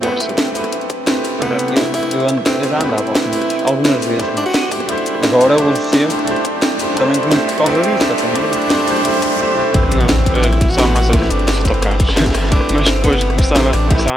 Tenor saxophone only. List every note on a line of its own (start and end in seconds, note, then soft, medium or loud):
0.03 0.22 B3 loud
0.21 0.90 A3 medium
1.42 1.74 B3 medium
1.77 1.93 E4 loud
1.94 2.26 E4 loud
2.46 2.82 C4 medium
2.81 3.00 B3 medium
2.98 4.02 E4 loud
4.37 4.41 D4 medium
4.46 4.73 F#4 loud
4.72 4.91 G4 loud
4.89 5.60 E4 loud
5.58 6.80 D4 medium
7.31 7.64 A3 medium
7.66 8.14 C4 loud
8.35 9.36 D4 loud
9.75 9.99 C4 medium
10.01 10.11 B3 medium
10.09 10.37 C4 loud
10.35 10.45 D4 loud
10.44 10.71 E4 loud
10.70 11.15 F#4 loud
11.13 11.32 E4 loud
11.30 11.67 D4 loud
11.65 12.00 C4 medium
12.52 12.88 D4 medium
12.87 13.03 C4 loud
13.04 13.40 B3 loud
13.38 13.75 C4 loud
13.73 13.90 D4 loud
13.90 14.10 E4 loud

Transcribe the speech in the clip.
uma pessoa. Ah, Eu, eu, ando- eu já andava algumas, algumas vezes, mas agora uso sempre, também muito por causa disso, da pandemia. Não, era, usava mais os, os autocarros. Mas depois começava, começava